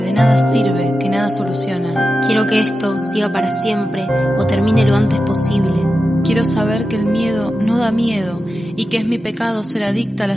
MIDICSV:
0, 0, Header, 1, 2, 480
1, 0, Start_track
1, 0, Key_signature, 0, "major"
1, 0, Tempo, 1145038
1, 71, Time_signature, 6, 3, 24, 8
1, 553, Tempo, 1307190
1, 1033, Tempo, 1449275
1, 1513, Tempo, 1372998
1, 3675, End_track
2, 0, Start_track
2, 0, Title_t, "Harp"
2, 0, Program_c, 0, 46
2, 0, Note_on_c, 0, 48, 57
2, 0, Note_on_c, 0, 58, 44
2, 0, Note_on_c, 0, 60, 42
2, 0, Note_on_c, 0, 64, 43
2, 0, Note_on_c, 0, 72, 76
2, 0, Note_on_c, 0, 76, 78
2, 67, Note_off_c, 0, 48, 0
2, 70, Note_on_c, 0, 48, 46
2, 74, Note_on_c, 0, 77, 68
2, 91, Note_off_c, 0, 58, 0
2, 91, Note_off_c, 0, 76, 0
2, 92, Note_off_c, 0, 64, 0
2, 433, Note_off_c, 0, 72, 0
2, 784, Note_off_c, 0, 60, 0
2, 785, Note_on_c, 0, 56, 34
2, 787, Note_on_c, 0, 79, 71
2, 788, Note_on_c, 0, 60, 32
2, 790, Note_on_c, 0, 65, 36
2, 1274, Note_off_c, 0, 77, 0
2, 1278, Note_on_c, 0, 77, 48
2, 1510, Note_off_c, 0, 48, 0
2, 1515, Note_on_c, 0, 36, 39
2, 1516, Note_on_c, 0, 72, 41
2, 1533, Note_off_c, 0, 56, 0
2, 1534, Note_off_c, 0, 77, 0
2, 1535, Note_off_c, 0, 65, 0
2, 1609, Note_off_c, 0, 79, 0
2, 1626, Note_on_c, 0, 43, 39
2, 1744, Note_on_c, 0, 48, 36
2, 1867, Note_on_c, 0, 52, 39
2, 1993, Note_on_c, 0, 55, 32
2, 2123, Note_off_c, 0, 60, 0
2, 2127, Note_on_c, 0, 60, 32
2, 2269, Note_on_c, 0, 64, 33
2, 2410, Note_on_c, 0, 67, 30
2, 2551, Note_off_c, 0, 72, 0
2, 2555, Note_on_c, 0, 72, 31
2, 2921, Note_off_c, 0, 36, 0
2, 3031, Note_off_c, 0, 43, 0
2, 3150, Note_off_c, 0, 48, 0
2, 3272, Note_off_c, 0, 52, 0
2, 3398, Note_off_c, 0, 55, 0
2, 3468, Note_off_c, 0, 60, 0
2, 3468, Note_off_c, 0, 72, 0
2, 3469, Note_off_c, 0, 64, 0
2, 3469, Note_off_c, 0, 67, 0
2, 3675, End_track
0, 0, End_of_file